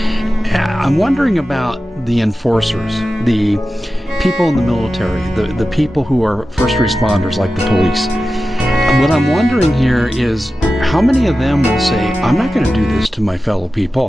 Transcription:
0.00 2.49 D2 soft
0.00 2.49 D3 soft
0.00 0.51 F#3 medium
0.00 0.52 A3 medium
0.00 2.54 C#4 soft
0.00 0.45 D4 soft
0.00 0.51 C#5 medium
0.50 1.02 A1 medium
0.50 2.02 F#3 medium
0.50 1.46 F#3 soft
0.50 1.46 D4 soft
0.50 1.46 C#5 medium
1.02 2.49 D2 medium
1.51 2.46 F#3 soft
1.51 2.46 D4 soft
1.51 2.47 A4 medium
2.52 4.51 A1 medium
2.52 3.00 A1 medium
2.52 4.51 A2 soft
2.52 3.48 A3 medium
2.52 3.51 A3 medium
2.52 3.48 G#4 soft
2.52 3.48 C#5 medium
3.53 4.49 A3 medium
3.53 4.49 G#4 soft
3.53 4.49 C#5 medium
4.07 4.53 C#4 medium
4.54 6.53 C#2 soft
4.54 5.02 C#2 medium
4.54 6.54 C#3 soft
4.54 6.04 F#3 medium
4.54 5.50 B3 medium
4.54 5.50 F#4 soft
4.54 5.50 C#5 medium
5.06 6.54 C#2 medium
5.57 6.52 B3 soft
5.57 6.52 F#4 soft
5.57 6.52 C#5 medium
6.58 7.05 B1 medium
6.58 10.59 B2 medium
6.58 7.53 A3 medium
6.58 7.62 D#4 medium
6.58 7.53 D#4 medium
6.58 7.53 B4 medium
6.58 kick medium
6.58 closed hi-hat medium
7.09 8.56 F#2 medium
7.09 8.58 A3 medium
7.09 closed hi-hat soft
7.59 8.55 A3 medium
7.59 8.55 D#4 medium
7.59 8.56 F#4 medium
7.59 8.55 B4 medium
7.59 cross-stick medium
7.59 closed hi-hat medium
8.10 closed hi-hat soft
8.59 9.07 B1 medium
8.59 9.55 A3 medium
8.59 9.09 C#4 medium
8.59 9.55 D#4 medium
8.59 10.68 F#4 medium
8.59 9.55 B4 medium
8.59 kick medium
8.59 closed hi-hat medium
9.10 9.58 F#2 medium
9.10 9.59 B3 medium
9.10 closed hi-hat soft
9.60 10.59 C2 medium
9.60 10.56 A3 medium
9.60 10.56 D#4 medium
9.60 10.56 B4 medium
9.60 cross-stick medium
9.60 closed hi-hat medium
9.64 10.35 A3 medium
10.12 closed hi-hat soft
10.61 13.05 C#2 medium
10.61 11.09 C#2 medium
10.61 13.05 C#3 medium
10.61 11.57 F#3 medium
10.61 11.57 E4 medium
10.61 11.67 E4 medium
10.61 11.57 A4 medium
10.61 kick medium
10.61 closed hi-hat medium
11.13 12.61 C#2 medium
11.13 closed hi-hat soft
11.18 12.69 F#3 medium
11.64 12.59 F#3 medium
11.64 12.59 E4 medium
11.64 13.05 F#4 medium
11.64 12.59 A4 medium
11.64 cross-stick medium
11.64 closed hi-hat medium
12.14 closed hi-hat soft
12.65 13.05 C#2 medium
12.65 13.05 F#3 medium
12.65 13.05 A3 loud
12.65 13.05 E4 soft
12.65 13.05 B4 medium
12.65 kick medium
12.65 closed hi-hat medium

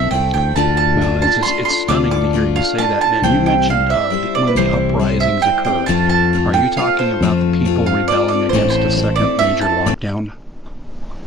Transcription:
0.00 0.10 A3 soft
0.00 0.12 C4 soft
0.00 0.12 E4 soft
0.00 0.11 A4 soft
0.00 0.10 E5 medium
0.11 0.31 C2 medium
0.11 0.57 A3 medium
0.11 0.56 C4 medium
0.11 0.57 E4 medium
0.11 0.33 G5 loud
0.15 0.58 A4 medium
0.34 0.54 D2 medium
0.34 0.54 G5 medium
0.56 1.27 D2 loud
0.56 1.00 D3 medium
0.56 1.00 A3 medium
0.56 1.01 D4 medium
0.56 1.01 F4 medium
0.56 1.01 A4 loud
0.56 0.76 A5 loud
0.77 1.21 A5 loud
1.01 1.23 A3 medium
1.01 1.23 D4 medium
1.01 1.23 F4 medium
1.01 1.22 A4 medium
1.22 1.46 F4 soft
1.22 1.45 A4 soft
1.22 1.42 A5 loud
1.26 1.46 D4 soft
1.43 1.67 A3 medium
1.43 1.64 C6 loud
1.47 1.68 D4 medium
1.47 1.68 F4 medium
1.47 1.67 A4 medium
1.65 1.89 F4 soft
1.65 1.89 A4 soft
1.65 1.88 C6 loud
1.70 1.89 D4 soft
1.88 2.60 D2 loud
1.88 2.33 D3 medium
1.88 2.32 A3 medium
1.88 2.33 D4 medium
1.88 2.34 F4 medium
1.88 2.34 A4 medium
1.88 2.10 D6 loud
2.11 2.57 D6 loud
2.33 2.77 A3 medium
2.33 2.78 D4 medium
2.33 2.78 F4 medium
2.33 2.79 A4 medium
2.56 2.76 F5 loud
2.78 3.22 A3 medium
2.78 3.23 D4 medium
2.78 3.23 F4 medium
2.78 3.24 A4 medium
2.78 2.99 A5 loud
3.01 3.23 A5 loud
3.22 3.93 C2 loud
3.22 3.67 C3 medium
3.22 3.67 E3 medium
3.22 3.66 G3 medium
3.22 3.68 C4 loud
3.22 3.68 E4 loud
3.22 3.70 C5 loud
3.22 3.45 G5 loud
3.46 3.66 G5 medium
3.67 4.09 G3 medium
3.67 4.11 C4 medium
3.67 4.12 E4 medium
3.67 4.13 C5 medium
3.67 3.89 F5 loud
3.90 4.35 E5 medium
4.10 4.55 G3 medium
4.10 4.57 C4 medium
4.10 4.56 E4 medium
4.10 4.58 C5 medium
4.35 4.49 D5 medium
4.47 4.55 B4 medium
4.55 5.26 C2 loud
4.55 5.00 C3 medium
4.55 5.00 E3 loud
4.55 4.98 G3 medium
4.55 5.00 C4 medium
4.55 5.00 E4 loud
4.55 5.41 C5 medium
4.55 5.01 C5 loud
4.99 5.41 G3 medium
4.99 5.43 C4 medium
4.99 5.44 E4 medium
4.99 5.45 C5 medium
5.20 5.41 E5 medium
5.42 5.65 G3 medium
5.42 5.66 C4 medium
5.42 5.67 E4 medium
5.42 5.65 C5 medium
5.42 5.63 G5 loud
5.65 5.88 C4 medium
5.65 5.89 E4 medium
5.65 5.88 C5 medium
5.65 5.88 G5 loud
5.69 5.88 G3 soft
5.86 6.60 F2 loud
5.86 6.32 F3 medium
5.86 6.33 A3 medium
5.86 6.34 C4 loud
5.86 6.33 F4 loud
5.86 6.36 A4 loud
5.86 6.08 A5 loud
6.09 6.53 A5 loud
6.33 6.55 A3 medium
6.33 6.55 C4 medium
6.33 6.55 F4 medium
6.33 6.53 A4 medium
6.54 6.78 C4 soft
6.54 6.78 F4 soft
6.54 6.77 A4 medium
6.54 6.74 G5 loud
6.77 7.23 A3 medium
6.77 7.23 C4 medium
6.77 7.22 F4 medium
6.77 7.24 A4 medium
6.77 6.98 F5 loud
6.99 7.40 C5 medium
7.21 7.92 F2 loud
7.21 7.66 F3 medium
7.21 7.65 A3 medium
7.21 7.65 C4 medium
7.21 7.66 F4 medium
7.25 7.67 A4 loud
7.65 8.09 A3 medium
7.65 8.11 C4 medium
7.65 8.10 F4 medium
7.65 8.12 A4 medium
7.86 8.07 F5 medium
8.08 8.32 A3 medium
8.08 8.32 C4 medium
8.08 8.27 D5 loud
8.12 8.31 F4 medium
8.12 8.29 A4 medium
8.28 8.54 F4 soft
8.28 8.53 A4 medium
8.28 8.49 D5 medium
8.34 8.53 C4 soft
8.49 9.24 A1 loud
8.49 8.98 A2 loud
8.49 8.69 C5 medium
8.54 8.98 E3 medium
8.54 8.96 A3 medium
8.54 8.96 C4 loud
8.54 8.97 E4 loud
8.54 8.99 A4 loud
8.70 9.14 C5 loud
8.97 9.19 A3 medium
8.97 9.20 C4 medium
8.97 9.19 E4 medium
8.97 9.18 A4 medium
9.16 9.42 A4 medium
9.16 9.41 D5 loud
9.21 9.40 A3 soft
9.21 9.41 C4 soft
9.21 9.42 E4 medium
9.39 9.87 A3 medium
9.39 9.86 C4 medium
9.39 9.61 E5 loud
9.43 9.87 E4 medium
9.43 9.88 A4 medium
9.61 9.94 A5 loud
9.86 9.94 A1 loud
9.86 9.94 A2 medium
9.86 9.94 E3 medium
9.86 9.94 A3 loud
9.86 9.94 C4 loud
9.86 9.94 E4 loud
9.86 9.94 A4 loud

